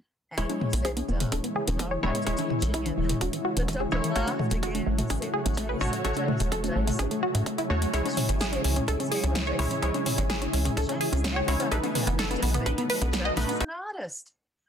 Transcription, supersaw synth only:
0.38 G#3 E4 C#5
2.03 G#3 E4 C#5
2.27 G#3 E4 C#5
3.92 G#3 E4 C#5
4.16 A3 F#4 C#5
5.81 A3 F#4 C#5
6.05 A3 F#4 C#5
7.70 A3 F#4 C#5
7.94 G#3 E4 C#5
9.59 G#3 E4 C#5
9.83 G#3 E4 C#5
11.48 G#3 E4 C#5
11.72 A3 D#4 B4
13.37 A3 D#4 B4
13.61 A3 D#4 B4

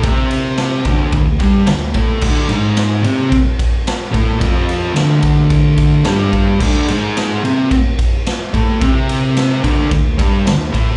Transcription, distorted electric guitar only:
0.03 C3 C4
0.85 D2 D3
1.13 D2
1.39 G2 G3
1.67 D2
1.95 A2 A3
2.23 D2 D3
2.49 G#2 G#3
3.04 C3 C4
3.30 muted distorted electric guitar stroke
4.11 A2 A3
4.39 F2 F3
4.94 D2 D3
6.05 G2 G3
6.60 D2 D3
6.87 G#2 G#3
7.44 C3 C4
7.71 muted distorted electric guitar stroke
8.53 A2 A3
8.81 C3 C4
9.64 D2 D3
9.91 D2
10.18 G2 G3
10.46 D2
10.72 A2 A3

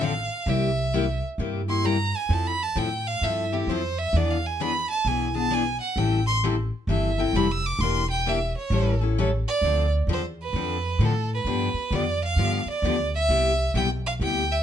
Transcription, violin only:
0.04 F5
0.49 E5
1.70 C6
1.86 A#5
2.16 G#5
2.33 A5
2.47 B5
2.63 A5
2.78 G5
3.07 F5
3.24 E5
3.54 G4
3.70 C5
3.98 E5
4.17 D5
4.31 F5
4.46 G#5
4.61 B5
4.90 A5
5.08 G#5
5.37 A5
5.54 G#5
5.81 F#5
5.98 G5
6.27 C6
6.90 E5
7.20 G5
7.36 B5
7.52 E6
7.66 D6
7.81 C6
8.11 G5
8.29 E5
8.57 C#5
9.48 D5
10.13 C5
10.42 B4
11.05 A4
11.34 B4
11.95 D5
12.25 F5
12.70 D5
13.15 E5
13.77 G5
14.06 F5
14.23 G5
14.52 E5

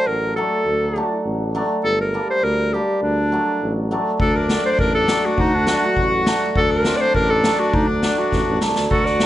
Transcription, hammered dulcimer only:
Already playing: F#3
0.37 F#3 A3 D4
0.96 F#3 A3 D4
1.55 F#3 A3 D4
2.14 G3 A#3 D4
2.74 G3 A#3 D4
3.32 F#3 A3 D4
3.91 F#3 A3 D4
4.50 F#3 A3 D4
5.08 F#3 A3 D4
5.67 F#3 A3 D4
6.27 F#3 A3 D4
6.85 F#3 A3 C4
7.44 F#3 A3 D4
8.02 F#3 A3 D4
8.61 F#3 A3 D4
9.22 F#3 A3 D4

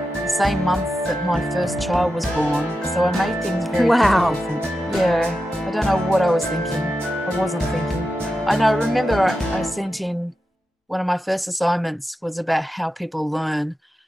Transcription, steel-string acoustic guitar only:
Already playing: D3 A3 D4 F4 A4
0.15 D4 F4 A4
0.44 D3 A3 D4 F4 A4
1.04 A3 D4 F4 A4
1.35 D3 A3 D4 F4 A4
1.93 D4 F4 A4
2.25 A2 E3 A3 C4 E4 A4
2.82 A3 C4 E4
2.86 A4
3.13 A2 E3 A3 C4 E4 A4
3.74 A3 C4 E4 A4
4.03 A2 E3 A3 C4 E4 A4
4.62 A3 C4 E4 A4
4.93 A2 E3 A3 C4 E4 A4
5.53 C4 E4 A4
5.57 A3
5.82 D3 A3 D4 F4 A4
6.42 A3 D4 F4 A4
6.70 D3 A3 D4 F4 A4
7.31 D4 F4 A4
7.61 D3 A3 D4 F4 A4
8.23 A3 D4 F4 A4
8.53 D3 A3 D4 F4 A4
9.11 D4 F4 A4
9.40 A2 E3 A3 C4 E4 A4

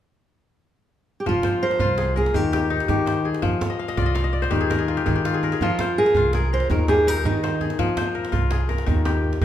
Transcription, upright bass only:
1.26 F1
1.80 C2
2.35 D#2
2.89 D#3
3.43 F2
3.97 C2
4.52 D#2
5.07 D#3
5.61 F2
6.15 C2
6.70 D#2
7.24 D#3
7.80 F2
8.32 C2
8.87 D#2
9.41 D#3

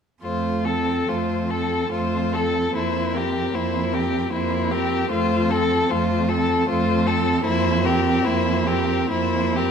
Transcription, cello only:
0.22 F2
1.08 F2
1.91 F2
2.74 F2
3.53 F2
4.31 F2
5.10 F2
5.90 F2
6.68 F2
7.44 F2
8.26 F2
9.11 F2

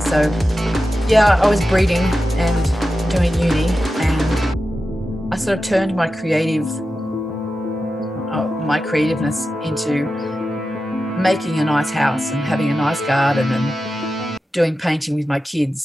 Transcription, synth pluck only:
4.54 A3
4.71 A4
4.89 E4
5.06 A3
5.23 A3
5.40 C4
5.58 A3
5.75 E4
5.92 B3
6.09 A4
6.27 A3
6.44 A3
6.61 C4
6.78 E4
6.96 A3
7.13 E4
7.30 A3
7.47 A4
7.65 E4
7.82 A3
7.99 A3
8.16 C4
8.33 A3
8.51 E4
8.68 B3
8.85 A4
9.02 A3
9.20 A3
9.37 C4
9.54 A3
9.71 A4
9.89 B3
10.06 A3
10.23 A4
10.40 E4
10.58 A3
10.75 A3
10.92 C4
11.09 A3
11.27 E4
11.44 B3
11.61 A4
11.78 A3
11.96 A3
12.13 C4
12.30 E4
12.47 A3
12.65 E4
12.82 A3
12.99 A4
13.16 E4
13.34 A3
13.51 A3
13.68 C4
13.85 A3
14.02 E4
14.20 B3

